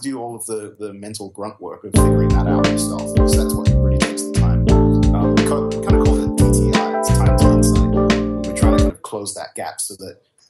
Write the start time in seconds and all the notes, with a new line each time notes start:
1.94 A1 A3 D4 G4, kick, closed hi-hat
1.98 C5
2.30 kick, closed hi-hat
2.47 A3 D4 G4
2.52 C5
2.58 D5
2.64 snare, closed hi-hat
2.99 closed hi-hat
3.15 A3 D4 G4, kick
3.20 C5
3.33 kick, closed hi-hat
3.54 muted fingered electric bass stroke
3.65 C2, kick, closed hi-hat
4.00 snare, closed hi-hat
4.34 A#1, snare, closed hi-hat
4.67 A1 A3 D4 G4, kick, closed hi-hat
4.72 A4
5.03 kick, closed hi-hat
5.20 A3 D4 G4
5.24 C5
5.37 snare, closed hi-hat
5.72 closed hi-hat
5.88 A3 D4 G4, kick
5.93 A4
6.05 kick, closed hi-hat
6.27 muted fingered electric bass stroke
6.37 B1 A3 D4 G4, kick, closed hi-hat
6.42 B4
6.73 G5 B5, snare, closed hi-hat
6.94 E5 G5
7.07 B1, snare, closed hi-hat
7.26 C5 E5, kick
7.40 A#1 A3 D4 G4, kick, closed hi-hat
7.45 C5
7.75 kick, closed hi-hat
7.93 A3 D4 G4
7.97 D5
8.10 snare, closed hi-hat
8.44 closed hi-hat
8.61 A3 D4 G4, kick
8.66 C#5
8.72 D5
8.78 kick, closed hi-hat